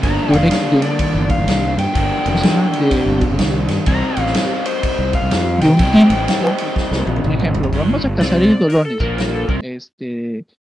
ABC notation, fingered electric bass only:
X:1
M:4/4
L:1/16
Q:"Swing" 1/4=125
K:Gm
V:1 name="Fingered electric bass" clef=bass
G,,, z F,,,2 z4 z G,,, z G,,, C,,2 G,, z | G,,, z F,,,2 z4 z G,,, z G,,, C,,2 G,, z | C,, z A,,,2 z4 z C,, z C,, F,,2 C, z | C,, z A,,,2 z4 z C,, B,,,2 A,,,2 G,,,2 |
G,,,2 G,,,2 C,,2 z4 B,,,4 C,,2 |]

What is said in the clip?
de un, de un, ¿cómo se llama? De un, de un team, ¿no? Por ejemplo, un ejemplo, vamos a cazar idolones, este,